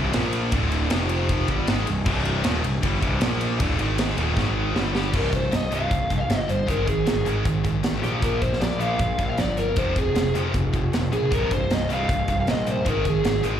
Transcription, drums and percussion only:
0.13 snare loud
0.13 ride loud
0.33 ride medium
0.52 kick loud
0.52 ride loud
0.72 ride medium
0.90 snare loud
0.90 ride loud
1.09 ride medium
1.29 kick medium
1.29 ride medium
1.48 kick medium
1.48 ride medium
1.67 snare loud
1.67 ride medium
1.87 ride medium
2.06 kick loud
2.06 crash loud
2.25 ride medium
2.44 snare loud
2.44 ride loud
2.64 ride medium
2.83 kick medium
2.83 ride medium
3.02 kick medium
3.02 ride medium
3.21 snare loud
3.21 ride medium
3.41 ride medium
3.60 kick loud
3.60 ride loud
3.79 ride medium
3.98 snare loud
3.98 ride loud
4.18 ride medium
4.37 kick medium
4.37 snare medium
4.76 snare medium
4.95 snare medium
5.14 kick loud
5.14 crash loud
5.33 kick medium
5.33 closed hi-hat medium
5.52 snare loud
5.52 closed hi-hat medium
5.72 closed hi-hat medium
5.91 kick loud
5.91 closed hi-hat medium
6.10 kick medium
6.10 closed hi-hat medium
6.30 snare loud
6.30 closed hi-hat medium
6.49 closed hi-hat medium
6.68 kick loud
6.68 closed hi-hat medium
6.88 kick medium
6.88 closed hi-hat medium
7.07 snare loud
7.07 closed hi-hat medium
7.26 closed hi-hat medium
7.45 kick loud
7.45 closed hi-hat medium
7.65 kick medium
7.65 closed hi-hat medium
7.84 snare loud
7.84 closed hi-hat medium
8.03 closed hi-hat soft
8.22 kick loud
8.22 closed hi-hat medium
8.42 kick medium
8.42 closed hi-hat medium
8.53 snare soft
8.61 snare loud
8.61 closed hi-hat medium
8.80 closed hi-hat medium
8.99 kick loud
8.99 closed hi-hat medium
9.19 kick medium
9.19 closed hi-hat medium
9.38 snare medium
9.38 closed hi-hat medium
9.57 closed hi-hat medium
9.76 kick loud
9.76 closed hi-hat medium
9.96 kick medium
9.96 closed hi-hat medium
10.16 snare loud
10.16 closed hi-hat medium
10.35 closed hi-hat medium
10.54 kick loud
10.54 closed hi-hat medium
10.74 kick medium
10.74 closed hi-hat medium
10.93 snare loud
10.93 closed hi-hat medium
11.13 closed hi-hat medium
11.32 kick loud
11.32 closed hi-hat medium
11.51 kick medium
11.51 closed hi-hat medium
11.70 snare loud
11.70 closed hi-hat medium
11.90 closed hi-hat medium
12.09 kick loud
12.09 closed hi-hat medium
12.28 kick medium
12.28 closed hi-hat medium
12.47 snare loud
12.47 closed hi-hat medium
12.67 closed hi-hat medium
12.86 kick loud
12.86 closed hi-hat medium
13.05 kick medium
13.05 closed hi-hat medium
13.25 snare loud
13.25 closed hi-hat medium
13.44 closed hi-hat medium

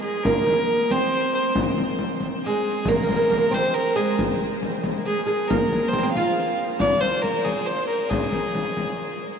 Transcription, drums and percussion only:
0.25 frame drum medium
0.47 frame drum medium
0.90 frame drum medium
1.55 frame drum medium
1.78 frame drum medium
1.99 frame drum medium
2.20 frame drum medium
2.85 frame drum medium
3.09 frame drum medium
3.32 frame drum medium
3.53 frame drum medium
4.19 frame drum medium
4.62 frame drum medium
4.83 frame drum medium
5.50 frame drum medium
5.72 frame drum medium
5.93 frame drum medium
6.15 frame drum medium
6.80 frame drum medium
7.03 frame drum medium
7.24 frame drum medium
7.46 frame drum medium
8.11 frame drum medium
8.32 frame drum medium
8.55 frame drum medium
8.77 frame drum medium

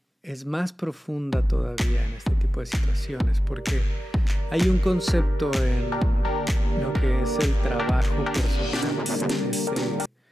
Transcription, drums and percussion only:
1.33 kick loud
1.80 kick medium
1.80 clap loud
2.26 kick loud
2.73 kick medium
2.73 clap loud
3.20 kick loud
3.67 kick loud
3.67 clap loud
4.14 kick loud
4.28 clap soft
4.61 kick loud
4.61 clap loud
5.08 kick loud
5.55 kick loud
5.55 clap loud
6.02 kick loud
6.48 kick loud
6.48 clap loud
6.95 kick loud
7.42 kick loud
7.42 clap loud
7.89 kick loud
8.03 clap soft
8.36 kick loud
8.36 snare loud
8.36 clap loud
8.73 snare medium
8.83 snare soft
8.83 closed hi-hat medium
9.06 open hi-hat loud
9.20 closed hi-hat soft
9.29 snare soft
9.29 closed hi-hat medium
9.53 open hi-hat medium
9.67 closed hi-hat medium
9.76 snare soft
9.76 closed hi-hat medium
10.00 open hi-hat loud

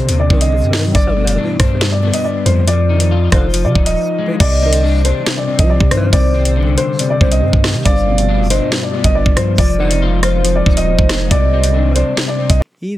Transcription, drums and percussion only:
0.09 closed hi-hat medium
0.30 kick medium
0.41 closed hi-hat medium
0.73 snare loud
0.73 open hi-hat medium
0.95 kick loud
0.95 closed hi-hat medium
1.27 closed hi-hat medium
1.60 kick loud
1.60 cross-stick medium
1.60 closed hi-hat medium
1.81 snare loud
1.81 closed hi-hat medium
2.14 closed hi-hat medium
2.46 closed hi-hat medium
2.68 closed hi-hat medium
3.00 closed hi-hat medium
3.32 kick loud
3.32 cross-stick medium
3.32 closed hi-hat medium
3.54 closed hi-hat medium
3.75 kick medium
3.86 closed hi-hat medium
4.40 kick loud
4.40 closed hi-hat medium
4.40 crash loud
4.73 closed hi-hat medium
5.05 closed hi-hat medium
5.26 snare loud
5.26 closed hi-hat medium
5.59 kick loud
5.59 closed hi-hat medium
5.80 kick loud
5.91 cross-stick loud
5.91 closed hi-hat medium
6.13 kick loud
6.13 closed hi-hat medium
6.45 closed hi-hat medium
6.78 closed hi-hat medium
6.99 closed hi-hat medium
7.21 kick medium
7.32 closed hi-hat medium
7.53 kick loud
7.64 cross-stick medium
7.64 snare loud
7.64 open hi-hat medium
7.85 kick loud
7.85 closed hi-hat medium
8.18 closed hi-hat medium
8.50 closed hi-hat medium
8.72 snare loud
8.72 closed hi-hat medium
9.04 kick loud
9.04 closed hi-hat medium
9.26 kick loud
9.37 cross-stick loud
9.37 closed hi-hat medium
9.58 kick loud
9.58 closed hi-hat medium
9.91 closed hi-hat medium
10.23 cross-stick loud
10.23 closed hi-hat medium
10.45 closed hi-hat medium
10.66 kick medium
10.77 closed hi-hat medium
10.99 kick loud
11.09 cross-stick loud
11.09 snare loud
11.09 closed hi-hat medium
11.31 kick loud
11.31 closed hi-hat medium
11.63 closed hi-hat medium
11.96 closed hi-hat medium
12.17 snare loud
12.17 closed hi-hat medium
12.50 kick loud
12.50 closed hi-hat medium

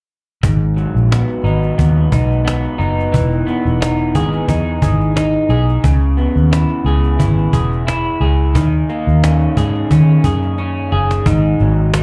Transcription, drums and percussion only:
0.43 cajon bass medium
0.61 cajon slap soft
0.78 cajon slap soft
0.97 cajon slap soft
1.12 cajon slap medium
1.30 cajon slap soft
1.46 cajon slap soft
1.63 cajon slap soft
1.79 cajon bass medium
1.98 cajon slap soft
2.12 cajon bass medium
2.32 cajon slap soft
2.48 cajon slap medium
2.65 cajon slap soft
2.81 cajon slap soft
3.00 cajon slap soft
3.14 cajon bass medium
3.33 cajon slap soft
3.48 cajon slap soft
3.67 cajon slap soft
3.82 cajon slap loud
4.00 cajon slap soft
4.15 cajon bass medium
4.33 cajon slap soft
4.48 cajon bass medium
4.82 cajon bass medium
5.01 cajon slap soft
5.17 cajon slap loud
5.35 cajon slap soft
5.49 cajon slap soft
5.69 cajon slap soft
5.84 cajon bass medium
6.03 cajon slap soft
6.18 cajon slap soft
6.37 cajon slap soft
6.53 cajon slap medium
6.70 cajon slap soft
6.87 cajon slap soft
7.04 cajon slap soft
7.20 cajon bass medium
7.38 cajon slap soft
7.53 cajon bass medium
7.72 cajon slap soft
7.88 cajon slap medium
8.06 cajon slap soft
8.22 cajon slap soft
8.41 cajon slap soft
8.55 cajon bass loud
8.89 cajon slap soft
9.08 cajon slap soft
9.24 cajon slap medium
9.42 cajon slap soft
9.57 cajon bass medium
9.76 cajon slap soft
9.91 cajon bass medium
10.09 cajon slap soft
10.24 cajon bass medium
10.43 cajon slap soft
10.58 cajon slap soft
10.77 cajon slap soft
10.92 cajon slap soft
11.11 cajon slap medium
11.26 cajon bass loud
11.59 cajon slap soft
11.94 cajon slap medium

